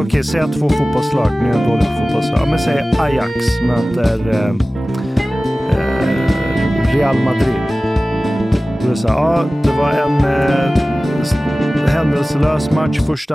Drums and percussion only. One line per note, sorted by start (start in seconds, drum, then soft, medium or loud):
0.00 high conga medium
0.12 kick loud
0.12 closed hi-hat medium
0.12 tambourine medium
0.12 muted conga medium
0.41 open hi-hat medium
0.41 tambourine soft
0.69 kick loud
0.69 snare loud
0.69 closed hi-hat medium
0.69 tambourine loud
0.69 high conga medium
0.97 open hi-hat medium
0.97 tambourine medium
0.97 muted conga soft
1.14 snare soft
1.25 kick loud
1.25 closed hi-hat medium
1.25 tambourine soft
1.53 open hi-hat medium
1.53 tambourine medium
1.53 muted conga medium
1.53 low conga medium
1.81 kick loud
1.81 snare loud
1.81 closed hi-hat medium
1.81 tambourine loud
1.81 high conga medium
2.09 open hi-hat medium
2.09 tambourine medium
2.09 high conga medium
2.23 high conga medium
2.36 kick loud
2.36 closed hi-hat medium
2.36 tambourine medium
2.36 muted conga medium
2.64 open hi-hat medium
2.64 tambourine soft
2.92 kick loud
2.92 snare loud
2.92 closed hi-hat medium
2.92 tambourine medium
2.92 high conga medium
3.20 open hi-hat medium
3.20 tambourine medium
3.20 muted conga medium
3.36 snare soft
3.47 kick loud
3.47 closed hi-hat medium
3.47 tambourine soft
3.47 muted conga soft
3.76 open hi-hat medium
3.76 tambourine medium
3.76 muted conga medium
4.04 kick loud
4.04 snare loud
4.04 closed hi-hat medium
4.04 tambourine loud
4.04 high conga medium
4.32 open hi-hat medium
4.32 tambourine medium
4.32 high conga medium
4.47 high conga medium
4.60 kick loud
4.60 closed hi-hat medium
4.60 tambourine medium
4.60 muted conga medium
4.88 open hi-hat medium
5.16 kick loud
5.16 snare loud
5.16 closed hi-hat medium
5.16 tambourine medium
5.16 high conga medium
5.44 open hi-hat medium
5.44 tambourine medium
5.44 muted conga medium
5.61 snare soft
5.72 kick loud
5.72 closed hi-hat medium
5.72 muted conga soft
6.00 open hi-hat medium
6.00 tambourine medium
6.00 muted conga medium
6.00 low conga medium
6.28 kick loud
6.28 snare loud
6.28 closed hi-hat medium
6.28 tambourine loud
6.28 high conga medium
6.56 open hi-hat medium
6.56 tambourine medium
6.56 high conga medium
6.71 high conga medium
6.84 kick loud
6.84 closed hi-hat medium
6.84 tambourine medium
6.84 muted conga medium
7.12 open hi-hat medium
7.12 tambourine soft
7.40 kick loud
7.40 snare loud
7.40 closed hi-hat medium
7.40 tambourine medium
7.40 high conga medium
7.68 open hi-hat medium
7.68 tambourine medium
7.68 muted conga medium
7.85 snare soft
7.96 kick loud
7.96 closed hi-hat medium
7.96 tambourine soft
7.96 muted conga soft
8.24 open hi-hat medium
8.24 tambourine soft
8.24 muted conga medium
8.52 kick loud
8.52 snare loud
8.52 closed hi-hat medium
8.52 tambourine loud
8.52 high conga medium
8.80 open hi-hat medium
8.80 tambourine medium
8.80 high conga medium
8.95 high conga medium
9.08 kick loud
9.08 closed hi-hat medium
9.08 tambourine medium
9.08 muted conga medium
9.36 open hi-hat medium
9.36 tambourine soft
9.64 kick loud
9.64 snare loud
9.64 closed hi-hat medium
9.64 tambourine loud
9.64 high conga medium
9.91 open hi-hat medium
9.91 tambourine medium
9.91 muted conga soft
10.08 snare soft
10.20 kick loud
10.20 closed hi-hat medium
10.20 tambourine soft
10.20 muted conga soft
10.48 open hi-hat medium
10.48 tambourine medium
10.48 muted conga medium
10.48 low conga medium
10.75 kick loud
10.75 snare loud
10.75 closed hi-hat medium
10.75 tambourine loud
10.75 high conga medium
11.03 open hi-hat medium
11.03 tambourine medium
11.03 high conga medium
11.18 high conga medium
11.31 kick loud
11.31 snare medium
11.31 tambourine medium
11.31 muted conga medium
11.47 snare soft
11.61 snare medium
11.75 snare medium
11.87 kick loud
11.87 high tom medium
11.87 tambourine loud
11.87 high conga medium
12.02 high tom medium
12.15 high tom medium
12.15 tambourine medium
12.15 muted conga soft
12.30 mid tom medium
12.43 kick loud
12.43 mid tom medium
12.43 tambourine soft
12.43 muted conga soft
12.57 mid tom medium
12.71 mid tom medium
12.71 tambourine medium
12.71 muted conga medium
12.86 mid tom medium
12.98 kick loud
12.98 mid tom loud
12.98 tambourine loud
12.98 high conga medium